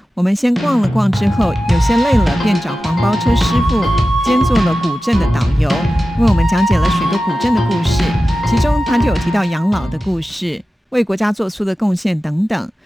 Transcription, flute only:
0, 0, Header, 1, 2, 480
1, 0, Start_track
1, 0, Tempo, 573614
1, 1416, Time_signature, 4, 2, 24, 8
1, 9047, End_track
2, 0, Start_track
2, 0, Title_t, "Flute"
2, 0, Program_c, 0, 73
2, 961, Note_on_c, 0, 80, 83
2, 1429, Note_on_c, 0, 82, 90
2, 1441, Note_off_c, 0, 80, 0
2, 1889, Note_off_c, 0, 82, 0
2, 1894, Note_on_c, 0, 80, 75
2, 2376, Note_on_c, 0, 82, 92
2, 2389, Note_off_c, 0, 80, 0
2, 2846, Note_on_c, 0, 85, 115
2, 2858, Note_off_c, 0, 82, 0
2, 3202, Note_off_c, 0, 85, 0
2, 3207, Note_on_c, 0, 85, 118
2, 4512, Note_off_c, 0, 85, 0
2, 4785, Note_on_c, 0, 80, 91
2, 5261, Note_on_c, 0, 82, 103
2, 5274, Note_off_c, 0, 80, 0
2, 5626, Note_on_c, 0, 85, 113
2, 5638, Note_off_c, 0, 82, 0
2, 5981, Note_on_c, 0, 82, 97
2, 5994, Note_off_c, 0, 85, 0
2, 6572, Note_on_c, 0, 80, 95
2, 6585, Note_off_c, 0, 82, 0
2, 6935, Note_on_c, 0, 82, 99
2, 6948, Note_off_c, 0, 80, 0
2, 8615, Note_off_c, 0, 82, 0
2, 9047, End_track
0, 0, End_of_file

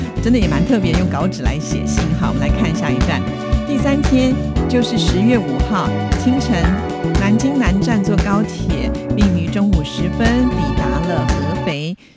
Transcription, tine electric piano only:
0, 0, Header, 1, 2, 480
1, 0, Start_track
1, 0, Tempo, 517688
1, 390, Time_signature, 4, 2, 24, 8
1, 10875, End_track
2, 0, Start_track
2, 0, Title_t, "Tine electric piano"
2, 0, Program_c, 0, 4
2, 0, Control_c, 0, 64, 127
2, 0, Note_on_c, 0, 56, 68
2, 0, Note_on_c, 0, 64, 64
2, 0, Note_on_c, 0, 66, 63
2, 0, Note_on_c, 0, 71, 71
2, 0, Note_on_c, 0, 72, 77
2, 105, Note_off_c, 0, 56, 0
2, 110, Note_off_c, 0, 64, 0
2, 113, Note_off_c, 0, 66, 0
2, 118, Note_off_c, 0, 71, 0
2, 121, Note_off_c, 0, 72, 0
2, 378, Note_on_c, 0, 47, 82
2, 386, Note_on_c, 0, 57, 74
2, 396, Note_on_c, 0, 62, 72
2, 404, Control_c, 0, 64, 0
2, 406, Note_on_c, 0, 74, 82
2, 575, Control_c, 0, 64, 127
2, 2266, Note_off_c, 0, 47, 0
2, 2270, Note_off_c, 0, 57, 0
2, 2275, Note_off_c, 0, 62, 0
2, 2280, Note_off_c, 0, 74, 0
2, 2305, Note_on_c, 0, 47, 78
2, 2317, Note_on_c, 0, 57, 72
2, 2324, Note_on_c, 0, 62, 72
2, 2338, Note_on_c, 0, 74, 85
2, 4190, Note_off_c, 0, 47, 0
2, 4196, Note_off_c, 0, 57, 0
2, 4199, Note_off_c, 0, 62, 0
2, 4206, Note_off_c, 0, 74, 0
2, 4222, Note_on_c, 0, 52, 83
2, 4233, Note_on_c, 0, 62, 67
2, 4242, Control_c, 0, 64, 0
2, 4247, Note_on_c, 0, 66, 74
2, 4251, Note_on_c, 0, 68, 84
2, 4401, Control_c, 0, 64, 127
2, 6108, Note_off_c, 0, 52, 0
2, 6113, Note_off_c, 0, 62, 0
2, 6121, Note_off_c, 0, 66, 0
2, 6123, Note_off_c, 0, 68, 0
2, 6127, Note_on_c, 0, 52, 78
2, 6139, Note_on_c, 0, 62, 79
2, 6152, Note_on_c, 0, 66, 75
2, 6160, Note_on_c, 0, 68, 83
2, 8021, Note_off_c, 0, 52, 0
2, 8027, Note_off_c, 0, 62, 0
2, 8033, Note_off_c, 0, 66, 0
2, 8037, Note_off_c, 0, 68, 0
2, 8058, Note_on_c, 0, 47, 72
2, 8063, Note_on_c, 0, 57, 70
2, 8078, Note_on_c, 0, 62, 74
2, 8081, Control_c, 0, 64, 0
2, 8085, Note_on_c, 0, 73, 87
2, 8244, Control_c, 0, 64, 127
2, 9946, Note_off_c, 0, 47, 0
2, 9948, Note_off_c, 0, 57, 0
2, 9956, Note_off_c, 0, 62, 0
2, 9959, Note_off_c, 0, 73, 0
2, 9977, Note_on_c, 0, 47, 84
2, 9983, Note_on_c, 0, 57, 67
2, 9993, Note_on_c, 0, 62, 65
2, 10004, Note_on_c, 0, 73, 86
2, 10875, Note_off_c, 0, 47, 0
2, 10875, Note_off_c, 0, 57, 0
2, 10875, Note_off_c, 0, 62, 0
2, 10875, Note_off_c, 0, 73, 0
2, 10875, End_track
0, 0, End_of_file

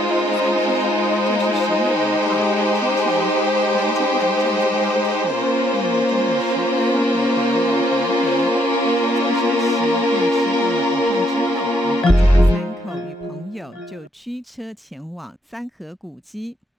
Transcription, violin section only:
0, 0, Header, 1, 2, 480
1, 0, Start_track
1, 0, Key_signature, -4, "minor"
1, 0, Tempo, 500000
1, 13509, End_track
2, 0, Start_track
2, 0, Title_t, "Violin section"
2, 0, Program_c, 0, 48
2, 0, Note_on_c, 0, 56, 76
2, 0, Note_on_c, 0, 63, 64
2, 0, Note_on_c, 0, 65, 66
2, 0, Note_on_c, 0, 72, 76
2, 1831, Note_off_c, 0, 65, 0
2, 1857, Note_on_c, 0, 67, 67
2, 5067, Note_off_c, 0, 63, 0
2, 5069, Note_off_c, 0, 56, 0
2, 5076, Note_off_c, 0, 67, 0
2, 5115, Note_on_c, 0, 65, 65
2, 5116, Note_on_c, 0, 61, 67
2, 5117, Note_on_c, 0, 58, 73
2, 8314, Note_off_c, 0, 72, 0
2, 8357, Note_on_c, 0, 70, 76
2, 11566, Note_off_c, 0, 65, 0
2, 11567, Note_off_c, 0, 58, 0
2, 11567, Note_off_c, 0, 61, 0
2, 11571, Note_off_c, 0, 70, 0
2, 11589, Note_on_c, 0, 65, 62
2, 11592, Note_on_c, 0, 72, 77
2, 11594, Note_on_c, 0, 56, 72
2, 11595, Note_on_c, 0, 63, 66
2, 11973, Note_off_c, 0, 65, 0
2, 11975, Note_off_c, 0, 72, 0
2, 11976, Note_off_c, 0, 56, 0
2, 11976, Note_off_c, 0, 63, 0
2, 13509, End_track
0, 0, End_of_file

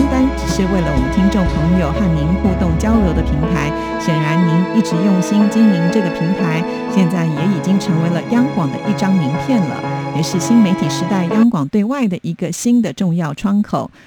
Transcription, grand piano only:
0, 0, Header, 1, 2, 480
1, 0, Start_track
1, 0, Tempo, 983607
1, 1676, Time_signature, 4, 2, 24, 8
1, 5579, End_track
2, 0, Start_track
2, 0, Title_t, "Grand piano"
2, 0, Program_c, 0, 0
2, 0, Control_c, 0, 64, 127
2, 0, Note_on_c, 0, 49, 70
2, 0, Note_on_c, 0, 56, 52
2, 231, Note_off_c, 0, 49, 0
2, 238, Note_on_c, 0, 49, 52
2, 469, Note_off_c, 0, 56, 0
2, 477, Note_on_c, 0, 56, 55
2, 706, Note_off_c, 0, 49, 0
2, 713, Note_on_c, 0, 49, 64
2, 949, Note_off_c, 0, 56, 0
2, 956, Note_on_c, 0, 56, 57
2, 957, Note_on_c, 0, 73, 70
2, 1180, Note_off_c, 0, 73, 0
2, 1189, Note_off_c, 0, 49, 0
2, 1196, Note_on_c, 0, 49, 55
2, 1196, Note_on_c, 0, 76, 63
2, 1419, Note_off_c, 0, 76, 0
2, 1426, Note_off_c, 0, 56, 0
2, 1433, Note_on_c, 0, 56, 51
2, 1435, Note_on_c, 0, 80, 67
2, 1659, Note_off_c, 0, 80, 0
2, 1661, Note_off_c, 0, 49, 0
2, 1667, Note_off_c, 0, 56, 0
2, 1674, Note_on_c, 0, 57, 77
2, 1683, Control_c, 0, 64, 0
2, 1762, Control_c, 0, 64, 127
2, 1906, Note_off_c, 0, 57, 0
2, 1913, Note_on_c, 0, 57, 55
2, 2148, Note_off_c, 0, 57, 0
2, 2156, Note_on_c, 0, 57, 51
2, 2390, Note_off_c, 0, 57, 0
2, 2397, Note_on_c, 0, 57, 64
2, 2629, Note_off_c, 0, 57, 0
2, 2637, Note_on_c, 0, 57, 66
2, 2869, Note_off_c, 0, 57, 0
2, 2876, Note_on_c, 0, 57, 68
2, 3112, Note_off_c, 0, 57, 0
2, 3119, Note_on_c, 0, 57, 59
2, 3351, Note_off_c, 0, 57, 0
2, 3358, Note_on_c, 0, 57, 49
2, 3590, Note_off_c, 0, 57, 0
2, 3595, Note_on_c, 0, 49, 75
2, 3602, Control_c, 0, 64, 0
2, 3699, Control_c, 0, 64, 127
2, 3831, Note_off_c, 0, 49, 0
2, 3838, Note_on_c, 0, 49, 59
2, 4071, Note_off_c, 0, 49, 0
2, 4078, Note_on_c, 0, 49, 56
2, 4310, Note_off_c, 0, 49, 0
2, 4317, Note_on_c, 0, 49, 62
2, 4552, Note_off_c, 0, 49, 0
2, 4559, Note_on_c, 0, 49, 68
2, 4791, Note_off_c, 0, 49, 0
2, 4798, Note_on_c, 0, 49, 71
2, 5032, Note_off_c, 0, 49, 0
2, 5040, Note_on_c, 0, 49, 61
2, 5272, Note_off_c, 0, 49, 0
2, 5279, Note_on_c, 0, 49, 53
2, 5510, Note_off_c, 0, 49, 0
2, 5518, Note_on_c, 0, 57, 84
2, 5523, Control_c, 0, 64, 0
2, 5579, Note_off_c, 0, 57, 0
2, 5579, End_track
0, 0, End_of_file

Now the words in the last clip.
单单只是为了我们听众朋友和您互动交流的平台，显然您一直用心经营这个平台，现在也已经成为了央广的一张名片了，也是新媒体时代央广对外的一个新的重要窗口。